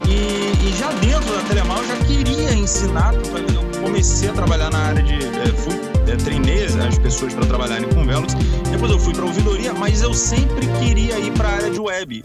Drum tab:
HH |x-x-o-x-x-x-o-x-x-x-o-x-x-x-o-x-|x-x-o-x-x-x-o-x-x-x-o-x-x-x-o-x-|x-x-o-x-x-x-o-x-x-x-o-x-x-x-o-x-|x-x-o-x-x-x-o-x-x-x-o-x-x-x-o-x-|
SH |x---x-x-x---x-x-x---x-x-x---x-x-|x---x-x-x---x-x-x---x-x-x---x-x-|x---x-x-x---x-x-x---x-x-x---x-x-|x---x-x-x---x-x-x---x-x-x---x-x-|
SD |oooooooooooooooooooooooooooooooo|--------o---------------o-------|--------o---------------o-o-----|--------o---------------o-------|
BD |o-------o-------o-------o-------|o-------o-------o-------o-------|o-------o-------o-------o-------|o-------o-------o-------o-------|

HH |x-x-o-x-x-x-o-x-x-x-o-x-x-x-o-x-|x-x-o-x-x-x-o-x-x-x-o-x-x-x-o-x-|
SH |x---x-x-x---x-x-x---x-x-x---x-x-|x---x-x-x---x-x-x---x-x-x---x-x-|
SD |--------o---------------o-o-----|--------o---------------o-------|
BD |o-------o-------o-------o-------|o-------o-------o-------o-------|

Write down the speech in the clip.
E, e já dentro da Telemar, eu já queria ensinar, tanto é que eu comecei a trabalhar na área de. é, fui é, treinei as- as pessoas para trabalharem com Velox. Depois eu fui para ouvidoria, mas eu sempre queria ir para a área de web.